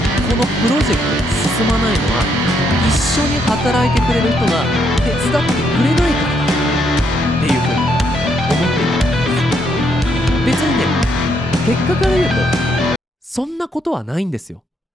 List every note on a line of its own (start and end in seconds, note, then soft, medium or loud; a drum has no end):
0.02 0.17 C2 medium
0.02 0.14 C3 medium
0.02 0.16 G3 medium
0.02 kick medium
0.14 0.30 E1 medium
0.14 0.26 E2 medium
0.14 0.27 B2 medium
0.14 kick medium
0.14 ride medium
0.27 0.41 E1 medium
0.27 0.41 E2 medium
0.27 0.42 B2 medium
0.27 kick medium
0.42 0.66 G1 medium
0.42 0.67 G2 medium
0.42 0.67 D3 loud
0.42 0.68 G3 loud
0.42 snare loud
0.42 ride medium
0.67 muted picked electric bass stroke soft
0.67 muted distorted electric guitar stroke medium
0.67 ride medium
0.78 0.93 E1 medium
0.78 0.91 E2 medium
0.78 0.90 B2 loud
0.78 kick loud
0.91 1.17 D2 loud
0.91 1.17 D3 loud
0.91 1.17 A3 loud
0.91 1.18 D4 loud
0.91 kick loud
0.91 ride medium
1.18 1.31 E1 loud
1.18 1.29 E2 medium
1.18 1.30 B2 loud
1.18 kick loud
1.18 ride medium
1.29 1.42 G1 medium
1.29 1.42 G2 medium
1.29 1.43 D3 medium
1.29 kick medium
1.33 1.44 G2 medium
1.43 1.67 B1 medium
1.43 1.69 B2 medium
1.43 1.69 F#3 loud
1.43 1.69 B3 loud
1.43 snare loud
1.43 ride loud
1.68 1.93 F#1 medium
1.68 1.93 F#2 medium
1.68 1.94 C#3 medium
1.68 1.94 F#3 loud
1.68 kick loud
1.68 ride medium
1.94 2.07 G1 medium
1.94 2.06 G2 medium
1.94 2.06 D3 loud
1.94 kick loud
1.94 ride loud
2.07 2.19 A1 medium
2.07 2.19 A2 medium
2.07 2.19 E3 medium
2.07 kick medium
2.19 2.30 G1 medium
2.19 2.31 G2 medium
2.19 2.31 D3 loud
2.19 kick medium
2.19 ride medium
2.31 2.43 E1 medium
2.31 2.44 E2 medium
2.31 2.45 B2 medium
2.43 2.68 F#1 medium
2.43 2.69 F#2 loud
2.43 2.70 C#3 medium
2.43 2.70 F#3 loud
2.43 snare medium
2.59 high tom medium
2.69 2.81 E1 medium
2.69 2.82 E2 medium
2.69 2.82 B2 medium
2.69 mid tom medium
2.83 2.94 G1 medium
2.83 2.94 G2 medium
2.83 2.95 D3 medium
2.83 floor tom medium
2.95 3.43 E1 medium
2.95 3.19 E2 medium
2.95 3.19 B2 loud
2.95 3.19 E3 medium
2.95 kick loud
2.95 crash loud
2.95 crash medium
3.20 3.43 E2 medium
3.20 3.43 B2 medium
3.45 3.92 E1 medium
3.45 3.68 E2 medium
3.45 3.69 B2 medium
3.45 3.59 A5 loud
3.45 snare loud
3.45 crash medium
3.59 3.71 G5 medium
3.69 3.93 E2 medium
3.69 3.93 B2 medium
3.69 3.85 B5 medium
3.85 3.98 A#5 medium
3.97 4.43 E1 loud
3.97 4.19 E2 medium
3.97 4.19 B2 medium
3.97 4.09 A5 medium
3.97 kick loud
3.97 crash medium
4.11 4.22 E5 medium
4.20 4.43 E2 medium
4.20 4.44 B2 medium
4.25 4.36 D5 medium
4.37 4.48 G5 medium
4.45 4.69 E1 medium
4.45 4.69 E2 medium
4.45 4.69 B2 medium
4.45 snare loud
4.45 crash medium
4.51 4.61 E5 medium
4.65 4.76 B4 medium
4.71 4.95 E1 medium
4.71 4.94 E2 medium
4.71 4.94 B2 loud
4.71 4.96 E3 medium
4.76 4.86 A#4 medium
4.87 4.98 A4 medium
4.95 5.20 E1 loud
4.95 5.19 E2 medium
4.95 5.19 B2 medium
4.95 kick loud
4.95 crash medium
5.00 5.14 D5 medium
5.14 5.24 B4 medium
5.23 5.46 E1 medium
5.23 5.45 E2 medium
5.23 5.45 B2 medium
5.23 5.36 G4 medium
5.38 5.49 E4 medium
5.47 5.71 E1 medium
5.47 5.70 E2 medium
5.47 5.70 B2 medium
5.47 snare loud
5.47 crash medium
5.52 5.63 A4 medium
5.63 5.74 G4 medium
5.71 5.98 E1 medium
5.71 5.95 E2 medium
5.71 5.95 B2 medium
5.75 5.99 D4 medium
5.96 6.44 D2 medium
5.96 6.20 D3 medium
5.96 6.20 A3 medium
5.96 6.21 D4 loud
5.96 6.97 D4 loud
5.96 kick loud
5.96 crash medium
6.21 6.45 D3 medium
6.21 6.45 A3 medium
6.47 6.72 D2 medium
6.47 6.72 D3 medium
6.47 6.72 A3 loud
6.47 6.72 D4 loud
6.47 snare loud
6.47 crash medium
6.73 6.97 D2 medium
6.73 6.97 D3 medium
6.73 6.98 A3 medium
6.73 6.98 D4 loud
6.97 7.45 E1 loud
6.97 7.22 E2 medium
6.97 7.23 B2 loud
6.97 7.23 E3 loud
6.97 kick loud
6.97 crash medium
7.25 7.47 E2 medium
7.25 7.47 B2 medium
7.48 7.95 E1 medium
7.48 7.72 E2 medium
7.48 7.72 B2 medium
7.48 7.62 A5 medium
7.48 snare loud
7.48 crash medium
7.65 7.76 G5 medium
7.76 7.98 E2 medium
7.76 7.98 B2 medium
7.76 7.88 B5 medium
7.88 8.00 A5 medium
8.00 8.46 E1 loud
8.00 8.23 E2 medium
8.00 8.23 B2 medium
8.00 8.13 A5 medium
8.00 kick loud
8.00 crash medium
8.15 8.26 E5 medium
8.24 8.47 E2 medium
8.24 8.47 B2 medium
8.24 8.38 D5 medium
8.38 8.53 G5 medium
8.49 8.73 E1 medium
8.49 8.72 E2 medium
8.49 8.72 B2 medium
8.49 8.63 E5 loud
8.49 snare loud
8.49 crash medium
8.63 8.77 B4 loud
8.74 8.98 E1 medium
8.74 8.98 E2 medium
8.74 8.98 B2 loud
8.74 8.99 E3 loud
8.74 8.88 A4 medium
8.89 9.00 A4 medium
9.00 9.24 E1 medium
9.00 9.24 E2 medium
9.00 9.24 B2 medium
9.00 9.12 D5 loud
9.00 kick loud
9.00 crash medium
9.12 9.25 B4 loud
9.26 9.49 E1 medium
9.26 9.48 E2 medium
9.26 9.49 B2 medium
9.26 9.38 G4 medium
9.37 9.50 E4 medium
9.50 9.73 E1 medium
9.50 9.74 E2 medium
9.50 9.74 B2 medium
9.50 9.66 A4 medium
9.50 snare loud
9.50 crash medium
9.66 9.77 G4 medium
9.76 9.99 E1 medium
9.76 9.99 E2 medium
9.76 9.99 B2 medium
9.76 10.02 D4 medium
10.02 10.48 F1 loud
10.02 10.25 E2 medium
10.02 10.25 B2 medium
10.02 11.01 E4 medium
10.02 kick loud
10.02 crash medium
10.27 10.49 E2 medium
10.27 10.50 B2 medium
10.27 kick medium
10.52 10.75 F#1 medium
10.52 10.75 F#2 loud
10.52 10.76 C#3 loud
10.52 10.76 F#3 loud
10.52 snare loud
10.52 crash medium
10.77 11.03 F#1 medium
10.77 11.01 F#2 medium
10.77 11.01 C#3 medium
10.77 11.01 F#3 medium
11.02 11.49 E1 medium
11.02 11.26 E2 loud
11.02 11.26 B2 loud
11.02 11.27 E3 medium
11.02 kick loud
11.02 crash medium
11.28 11.50 E2 medium
11.28 11.50 B2 medium
11.53 11.99 E1 medium
11.53 11.75 E2 medium
11.53 11.75 B2 medium
11.53 snare loud
11.53 crash medium
11.78 12.00 E2 medium
11.78 12.01 B2 medium
12.03 12.49 E1 medium
12.03 12.26 E2 medium
12.03 12.26 B2 medium
12.03 12.15 D5 loud
12.03 kick loud
12.03 crash medium
12.16 12.30 E5 medium
12.29 12.51 E2 medium
12.29 12.51 B2 medium
12.29 12.78 G5 loud
12.53 12.76 E1 medium
12.53 12.76 E2 medium
12.53 12.76 B2 medium
12.53 snare loud
12.53 crash medium
12.78 12.96 E1 medium
12.78 12.96 E2 medium
12.78 12.96 B2 medium
12.78 12.96 E3 medium
12.78 12.92 D5 medium
12.92 12.96 B4 medium